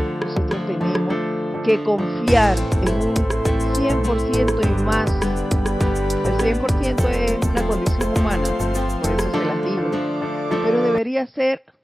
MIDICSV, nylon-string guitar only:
0, 0, Header, 1, 2, 480
1, 0, Start_track
1, 0, Key_signature, 0, "minor"
1, 0, Tempo, 588235
1, 1858, Time_signature, 4, 2, 24, 8
1, 8962, End_track
2, 0, Start_track
2, 0, Title_t, "Nylon-string guitar"
2, 0, Program_c, 0, 24
2, 0, Note_on_c, 0, 50, 84
2, 0, Note_on_c, 0, 53, 60
2, 0, Note_on_c, 0, 57, 65
2, 416, Note_off_c, 0, 53, 0
2, 419, Note_on_c, 0, 53, 63
2, 421, Note_off_c, 0, 57, 0
2, 425, Note_on_c, 0, 57, 62
2, 429, Note_on_c, 0, 62, 69
2, 649, Note_off_c, 0, 53, 0
2, 659, Note_on_c, 0, 53, 61
2, 895, Note_off_c, 0, 57, 0
2, 899, Note_on_c, 0, 57, 63
2, 1369, Note_off_c, 0, 53, 0
2, 1379, Note_off_c, 0, 62, 0
2, 1379, Note_on_c, 0, 53, 64
2, 1380, Note_off_c, 0, 57, 0
2, 1384, Note_on_c, 0, 57, 61
2, 1389, Note_on_c, 0, 62, 66
2, 1609, Note_off_c, 0, 53, 0
2, 1619, Note_on_c, 0, 53, 60
2, 1858, Note_on_c, 0, 45, 85
2, 1859, Note_off_c, 0, 50, 0
2, 1860, Note_off_c, 0, 62, 0
2, 1863, Note_on_c, 0, 64, 70
2, 1907, Note_off_c, 0, 53, 0
2, 2096, Note_off_c, 0, 57, 0
2, 2099, Note_on_c, 0, 60, 61
2, 2333, Note_off_c, 0, 60, 0
2, 2338, Note_off_c, 0, 64, 0
2, 2338, Note_on_c, 0, 57, 66
2, 2343, Note_on_c, 0, 60, 66
2, 2348, Note_on_c, 0, 64, 73
2, 2808, Note_off_c, 0, 57, 0
2, 2813, Note_off_c, 0, 60, 0
2, 2818, Note_off_c, 0, 64, 0
2, 2818, Note_on_c, 0, 57, 62
2, 2823, Note_on_c, 0, 60, 61
2, 2828, Note_on_c, 0, 64, 71
2, 3288, Note_off_c, 0, 57, 0
2, 3293, Note_off_c, 0, 60, 0
2, 3297, Note_off_c, 0, 64, 0
2, 3298, Note_on_c, 0, 57, 66
2, 3303, Note_on_c, 0, 60, 64
2, 3307, Note_on_c, 0, 64, 67
2, 3775, Note_off_c, 0, 45, 0
2, 3778, Note_on_c, 0, 43, 85
2, 3780, Note_off_c, 0, 64, 0
2, 3783, Note_on_c, 0, 62, 70
2, 3826, Note_off_c, 0, 57, 0
2, 3829, Note_off_c, 0, 60, 0
2, 4018, Note_on_c, 0, 59, 61
2, 4253, Note_off_c, 0, 59, 0
2, 4257, Note_on_c, 0, 55, 64
2, 4258, Note_off_c, 0, 62, 0
2, 4263, Note_on_c, 0, 59, 66
2, 4268, Note_on_c, 0, 62, 69
2, 4728, Note_off_c, 0, 55, 0
2, 4732, Note_off_c, 0, 59, 0
2, 4737, Note_off_c, 0, 62, 0
2, 4737, Note_on_c, 0, 55, 64
2, 4742, Note_on_c, 0, 59, 65
2, 4747, Note_on_c, 0, 62, 69
2, 5209, Note_off_c, 0, 55, 0
2, 5214, Note_off_c, 0, 59, 0
2, 5218, Note_off_c, 0, 62, 0
2, 5218, Note_on_c, 0, 55, 65
2, 5223, Note_on_c, 0, 59, 64
2, 5228, Note_on_c, 0, 62, 71
2, 5698, Note_off_c, 0, 43, 0
2, 5700, Note_off_c, 0, 62, 0
2, 5703, Note_on_c, 0, 60, 71
2, 5746, Note_off_c, 0, 55, 0
2, 5749, Note_off_c, 0, 59, 0
2, 5939, Note_on_c, 0, 57, 61
2, 6178, Note_off_c, 0, 60, 0
2, 6178, Note_on_c, 0, 53, 67
2, 6179, Note_off_c, 0, 57, 0
2, 6183, Note_on_c, 0, 57, 66
2, 6188, Note_on_c, 0, 60, 68
2, 6654, Note_off_c, 0, 53, 0
2, 6658, Note_off_c, 0, 60, 0
2, 6658, Note_on_c, 0, 53, 65
2, 6659, Note_off_c, 0, 57, 0
2, 6662, Note_on_c, 0, 57, 64
2, 6668, Note_on_c, 0, 60, 73
2, 7134, Note_off_c, 0, 53, 0
2, 7138, Note_off_c, 0, 60, 0
2, 7138, Note_on_c, 0, 53, 66
2, 7139, Note_off_c, 0, 57, 0
2, 7143, Note_on_c, 0, 57, 64
2, 7148, Note_on_c, 0, 60, 71
2, 7617, Note_on_c, 0, 50, 86
2, 7619, Note_off_c, 0, 60, 0
2, 7622, Note_on_c, 0, 62, 73
2, 7855, Note_off_c, 0, 57, 0
2, 7858, Note_on_c, 0, 57, 62
2, 8094, Note_off_c, 0, 53, 0
2, 8097, Note_off_c, 0, 62, 0
2, 8097, Note_on_c, 0, 53, 66
2, 8099, Note_off_c, 0, 57, 0
2, 8102, Note_on_c, 0, 57, 68
2, 8107, Note_on_c, 0, 62, 74
2, 8568, Note_off_c, 0, 53, 0
2, 8578, Note_off_c, 0, 62, 0
2, 8578, Note_on_c, 0, 53, 63
2, 8580, Note_off_c, 0, 57, 0
2, 8583, Note_on_c, 0, 57, 61
2, 8588, Note_on_c, 0, 62, 71
2, 8962, Note_off_c, 0, 50, 0
2, 8962, Note_off_c, 0, 53, 0
2, 8962, Note_off_c, 0, 57, 0
2, 8962, Note_off_c, 0, 62, 0
2, 8962, End_track
0, 0, End_of_file